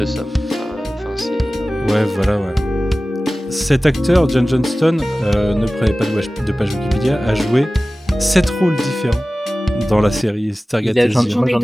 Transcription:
Already playing: C2 A#3 D4 D#4 C5
0.16 closed hi-hat
0.35 kick
0.50 F4, snare, closed hi-hat
0.71 muted upright bass stroke
0.76 D#4
0.85 A#1, closed hi-hat
0.99 G4
1.17 A#3 D4 D#4 C5, closed hi-hat
1.22 A#4
1.40 kick
1.53 G1, closed hi-hat
1.69 G4
1.88 A#4, snare, closed hi-hat
2.15 G#4
2.23 D2, kick, closed hi-hat
2.37 G4
2.55 G1 G3 C#4 F4 A4, kick, closed hi-hat
2.66 A#4
2.91 kick, closed hi-hat
3.26 snare, closed hi-hat
3.47 muted upright bass stroke
3.61 F1, closed hi-hat
3.93 C2 A#3 C#4 E4, closed hi-hat
3.97 C5
4.16 kick, closed hi-hat
4.29 A#1, closed hi-hat
4.64 snare, closed hi-hat
4.98 C2 A#4, open hi-hat
5.22 C5
5.31 F1 G#3 D#4 G4, kick, closed hi-hat
5.35 A#4 D#5
5.56 D5
5.67 C#5, closed hi-hat
5.87 C5, kick
6.02 snare, closed hi-hat
6.23 A#4, muted upright bass stroke
6.36 C2 G#4, closed hi-hat
6.60 G4
6.69 G#3 D#4 F4 G4 C5, closed hi-hat
6.91 G4, kick, closed hi-hat
7.05 F4, closed hi-hat
7.27 G#1 D#4
7.40 F4, snare, closed hi-hat
7.63 G#4
7.74 D2, kick, open hi-hat
8.07 G1 G3 D#4 F4 A#4, kick, closed hi-hat
8.12 D#5
8.18 B4
8.44 B4, kick, closed hi-hat
8.78 snare, closed hi-hat
9.12 D5, kick, closed hi-hat
9.46 G3 D#4 F4 D5, closed hi-hat
9.68 kick
9.81 F1, closed hi-hat
10.16 snare

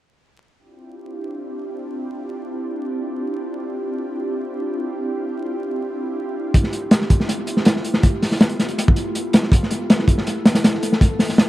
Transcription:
0.58 C4 D4 E4 F4 G4
6.54 A3 B3, kick, closed hi-hat
6.63 snare
6.73 closed hi-hat
6.91 snare, closed hi-hat
7.02 snare
7.10 kick, closed hi-hat
7.20 snare
7.29 closed hi-hat
7.47 closed hi-hat
7.57 snare
7.65 snare, closed hi-hat
7.76 snare
7.85 closed hi-hat
7.94 snare
8.03 kick, closed hi-hat
8.22 snare, open hi-hat
8.32 snare
8.41 snare, closed hi-hat
8.49 closed hi-hat
8.59 snare, closed hi-hat
8.68 closed hi-hat
8.78 closed hi-hat
8.88 kick
8.96 closed hi-hat
9.15 closed hi-hat
9.33 snare, closed hi-hat
9.43 snare
9.52 A4, kick, closed hi-hat
9.63 snare
9.71 closed hi-hat
9.90 snare, closed hi-hat
9.99 snare
10.08 kick, closed hi-hat
10.18 snare
10.27 closed hi-hat
10.45 snare, closed hi-hat
10.55 snare, closed hi-hat
10.64 snare, closed hi-hat
10.74 snare
10.83 closed hi-hat
10.92 snare
11.01 kick, closed hi-hat
11.19 snare, open hi-hat
11.29 snare
11.38 snare, closed hi-hat

